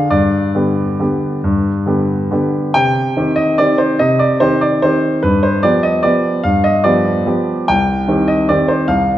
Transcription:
grand piano
Already playing: F5
0.10 G2 D5
0.55 D3 B3 G4
1.00 D3 B3 G4
1.44 G2
1.86 D3 B3 G4
2.31 D3 B3 G4
2.74 C3 G5
3.17 D#3 C4 G4
3.36 D#5
3.58 D#3 C4 G4 D5
3.78 C5
3.99 C3 D#5
4.19 D5
4.40 D#3 C4 G4 C5
4.61 D5
4.82 D#3 C4 G4 C5
5.23 G2 B4
5.43 C5
5.63 F3 B3 G4 D5
5.83 D#5
6.03 F3 B3 G4 D5
6.44 G2 F5
6.64 D#5
6.84 F3 B3 G4 D5
7.26 F3 B3 G4
7.68 C2 G5
8.08 D#3 C4 G4
8.28 D#5
8.49 D#3 C4 G4 D5
8.68 C5
8.88 C2 F5

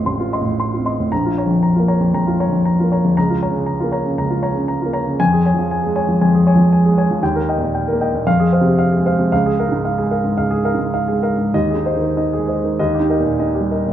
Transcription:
grand piano
Already playing: A1 A2 C4 F4 D#5 C6
0.06 A1 C6
0.20 F4
0.33 D#5 C6
0.41 A2
0.46 A2
0.60 C6
0.73 F4
0.77 C4
0.86 D#5 C6
1.00 A2
1.12 A#1 A#5
1.25 F4
1.38 C#5 A#5
1.46 F2
1.50 F2
1.63 A#5
1.75 F4
1.79 A#3
1.88 C#5 A#5
2.01 F2
2.14 F2 A#5
2.27 F4
2.40 C#5 A#5
2.48 F2
2.53 F2
2.65 A#5
2.79 F4
2.84 A#3
2.92 C#5 A#5
3.05 F2
3.17 C#2 A#5
3.30 F4
3.42 C#5 A#5
3.51 C#3
3.55 C#3
3.66 A#5
3.80 A#3 F4
3.92 C#5 A#5
4.06 C#3
4.18 C#2 A#5
4.30 F4
4.43 C#5 A#5
4.50 C#3
4.56 C#3
4.68 A#5
4.81 F4
4.86 A#3
4.93 C#5 A#5
5.07 C#3
5.20 F2 G#5
5.33 G#4
5.46 C#5 G#5
5.54 F3
5.59 F3
5.71 G#5
5.83 G#3 G#4
5.96 C#5 G#5
6.09 F3
6.21 F2 G#5
6.35 G#4
6.47 C#5 G#5
6.55 F3
6.73 G#5
6.85 G#3 G#4
6.98 C#5 G#5
7.11 F3
7.23 D#2 G5
7.36 A#4
7.49 D#5 G5
7.58 A#2
7.62 A#2
7.75 G5
7.88 A#4
7.93 A#3
8.01 D#5 G5
8.14 A#2
8.27 F2 F5
8.40 G#4
8.52 C5 F5
8.61 C3
8.66 C3
8.79 F5
8.92 G#4
8.97 G#3
9.06 C5 F5
9.19 C3
9.32 C#2 F5
9.46 G#4
9.59 A#4 F5
9.69 G#2
9.85 F5
9.98 G#4
10.03 G#3
10.11 A#4 F5
10.24 G#2
10.37 C#2 F5
10.51 G#4
10.65 A#4 F5
10.74 G#2
10.79 G#2
10.94 F5
11.08 G#4
11.12 G#3
11.22 A#4 F5
11.38 G#2
11.54 D#2 D#5
11.71 G#4
11.75 D#4
11.86 C5 D#5
11.97 D#3
12.02 D#3
12.17 D#4 D#5
12.33 G#4
12.39 G#3
12.48 C5 D#5
12.64 D#3
12.79 D#2 D#5
12.94 G4
13.00 D#4
13.10 A#4 D#5
13.19 A#2
13.24 A#2
13.39 D#4 D#5
13.54 G4
13.61 G3
13.71 A#4 D#5
13.86 A#2

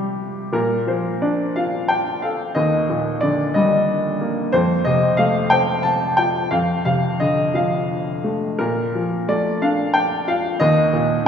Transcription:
upright piano
Already playing: C3 G3 F4 G4 F5
0.52 A#2 A#4
0.87 F3 C5
1.22 D4 D5
1.56 F4 F5
1.88 G5
2.22 A4 F5
2.55 D#2 D#5
2.89 A#2
3.21 D3 D5
3.54 G3 D#5
4.21 A#3
4.52 F2 C5
4.85 C3 D#5
5.17 A3 F5
5.50 C4 G5
5.83 A5
6.17 F4 G5
6.51 F2 F5
6.85 C3 F5
7.20 D3 D#5
7.54 F3 F5
8.24 A3
8.59 A#2 A#4
8.95 F3
9.28 A3 D5
9.62 D4 F5
9.94 G5
10.28 F4 F5
10.60 D#2 D#5
10.93 A#2

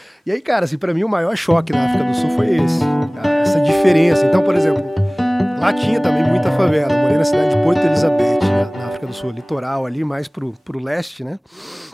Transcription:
steel-string acoustic guitar
1.51 E3
1.73 B3
1.94 G3
2.18 E4
2.38 B2
2.58 E3
2.81 D3
3.02 C3
3.24 D4
3.46 G3
3.68 G4
3.89 G3
4.11 D4
4.33 G3
4.56 G4
4.76 C3
4.97 G2
5.18 B3
5.40 G3
5.61 D4
5.83 D3
6.04 B3
6.25 B2
6.45 C3
6.67 D3
6.89 D4
7.10 A3
7.33 F#4
7.53 A2
7.75 D4
7.96 A3
8.19 F#4
8.41 G2 G3 B3 D4 B4

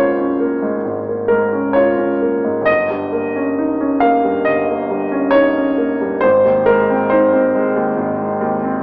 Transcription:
grand piano
Already playing: G#1 G#2 A#3 C#4 F4 C5 C#5
0.19 C#4
0.40 A#3
0.63 G#2
0.85 G#1
1.09 A#3
1.28 G#2 A#4
1.53 C#4
1.73 F4 C#5
1.99 C#4
2.22 A#3
2.45 G#2
2.61 G1
2.66 D#5
2.90 G2
3.13 A#3
3.36 C#4
3.58 D#4
3.81 C#4
4.00 A#3 F5
4.24 G2
4.45 G1 D#5
4.69 A#3
4.91 G2
5.12 C#4
5.31 D#4 C#5
5.56 C#4
5.78 A#3
6.01 G2
6.20 G#1 C5
6.45 D#2
6.66 G#3 A#4
6.90 C4
7.10 D#4 C5
7.33 C4
7.55 G#3
7.76 D#2
7.97 G#1
8.19 G#3
8.41 D#2
8.62 C4

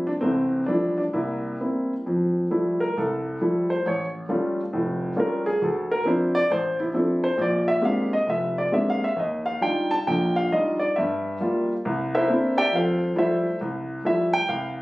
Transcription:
grand piano
Already playing: C4
0.07 D4
0.21 C2 E3 A3 C4
0.66 F3 G3 A3 D4 E4
0.98 D4
1.13 C2 G3 A#3 E4
1.61 A#3 C4 E4
2.06 F2
2.50 F3 G3 A3 E4
2.80 A#4
2.97 C2 A4
3.41 F3 G3 A3 E4
3.70 C5
3.86 A1 C#5
4.29 G3 A3 C#4 F4
4.73 F1 A2
5.16 G3 A3 C#4 F4 A#4
5.46 G#4
5.62 D2 A4
5.91 A#4
6.05 F3 C4 D4 E4 C5
6.35 D5
6.50 A1 C5
6.80 E4
6.94 F3 C4 D4 E4 A4
7.24 C5
7.37 A#1
7.42 D5
7.68 E5
7.81 G#3 A#3 C4 D4 G4 F5
8.13 D#5
8.26 F1 E5
8.58 D5
8.72 G#3 A#3 C4 D4 G4 E5
8.90 F5
9.04 E5
9.16 D#2 D#5
9.46 F5
9.61 G3 D4 D#4 F4 G5
9.91 A5
10.07 A#1 D3 G5
10.36 F5
10.52 G3 D4 D#4 F4 D#5
10.79 D5
10.96 G2 E5
11.41 G3 A#3 F4
11.85 C2
12.15 E4 A#4 C5 E5
12.29 A3 A#3 C4 D4 E4
12.58 G4 D5 E5 G5
12.72 F2 C5 F5
12.76 F4 A4
13.15 F3 G3 A3 E4 A4 C5 E5
13.61 C2
14.05 F3 G3 A3 E4 E5
14.33 G5
14.48 C2 F5

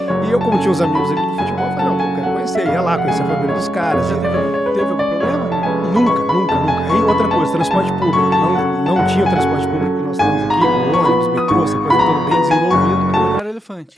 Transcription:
upright piano
0.08 F#1 F#2 C#5
0.41 A5
0.52 F#3 C#4 A4 G#5
0.83 A5
0.95 F#3 C#4 A4 B5
1.17 A5
1.38 F#1 F#2 G#5
1.58 F#5
1.79 F#3 C#4 A4 A5
2.00 G#5
2.23 F#3 C#4 A4 F#5
2.55 E5
2.66 F1 F2 F5
2.98 F#5
3.08 G#3 C#4 G#4 G#5
3.29 F5
3.48 G#3 C#4 G#4 C#5
3.81 F5
3.91 F1 F2 C#5
4.24 D5
4.34 G#3 C#4 G#4 C#5
4.54 C#5
4.66 B4
4.79 G#3 C#4 G#4 C#5
4.99 D5
5.20 F1 F2 C#5
5.52 A5
5.63 G#3 C#4 B4 G#5
5.96 B5
6.06 G#3 C#4 B4 C#6
6.29 B5
6.49 F1 F2 A5
6.68 G#5
6.89 G#3 C#4 B4 C#6
7.08 B5
7.31 G#3 C#4 B4 A5
7.60 G#5
7.71 F#1 F#2 A5
8.02 B5
8.13 F#3 C#4 A4 C#6
8.32 A5
8.55 F#3 C#4 A4 F#5
8.86 A5
8.96 F#1 F#2 F#5
9.26 G#5
9.36 F#3 C#4 A4 F#5
9.80 F#3 C#4 A4
10.19 G#1 G#2 G#5
10.50 A#5
10.61 F3 B3 B4 B5
10.94 C#6
11.05 F3 B3 B4 B5
11.37 D#6
11.48 G#1 G#2 C#6
11.90 F3 B3 B4 B5
11.99 A#5 B5
12.31 F3 B3 B4 A#5
12.51 G#5
12.71 F#1 F#2 C#6
13.14 F#3 A3 F#4 A5

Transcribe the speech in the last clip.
E eu, como tinha uns amigos ali do futebol, falei, não, pô, eu quero conhecer. Ia lá, conhecer a família dos caras. Já e... teve algum, teve algum problema? Nunca, nunca, nunca. Aí outra coisa, transporte público. Não, não tinha o transporte público que nós temos aqui, com ônibus, metrô, essa coisa toda bem desenvolvida. Mas também não era elefante.